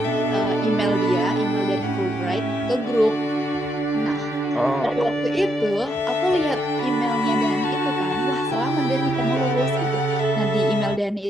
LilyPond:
<<
  \new Staff \with { instrumentName = "Violin" } { \time 3/4 \key d \major \tempo 4 = 68 e''8 d''8 b''8 g''8 fis''8 e''8 | d''2 r4 | e''8 d''16 g''16 b''4 a''4 | g''8. e''16 fis''16 e''16 fis''8 e''4 | }
  \new Staff \with { instrumentName = "Violin" } { \time 3/4 \key d \major a'2 g'4 | fis'4 g'8 fis'8 d''4 | a'4 fis'2 | g'2 a'4 | }
  \new Staff \with { instrumentName = "Viola" } { \time 3/4 \key d \major d'2 cis'4 | d'2~ d'8. r16 | d'2 fis'8 fis'8 | e'4 a'2 | }
  \new Staff \with { instrumentName = "Cello" } { \clef bass \time 3/4 \key d \major b,2 a,4 | d2~ d8. r16 | d2. | cis2. | }
>>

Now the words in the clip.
uh, email dia email dari Fulbright ke grup nah Oh, pada waktu itu aku lihat emailnya Dani itu kan, wah selamat Dani kamu lulus gitu. Nah di email Dani